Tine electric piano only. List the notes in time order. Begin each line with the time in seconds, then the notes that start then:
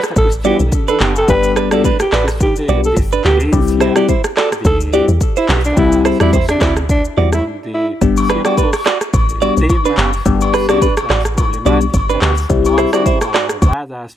0.44 G3 B3 D4 G4
1.28 G3 B3 D4 G4
1.71 G3 B3 D4 G4
2.68 G3 B3 D4 G4
3.52 G3 C4 E4 G4
3.96 G3 C4 E4 G4
4.93 G3 C4 E4 G4
5.77 G3 C4 E4 G4
6.20 G3 C4 E4 G4
7.17 G3 C4 E4 G4
8.01 G3 B3 D4 G4
8.45 G3 B3 D4 G4
9.41 G3 B3 D4 G4
10.25 G3 B3 D4 G4
10.69 G3 B3 D4 G4
11.65 G3 B3 D4 G4
12.49 G3 C4 E4 G4
12.93 G3 C4 E4 G4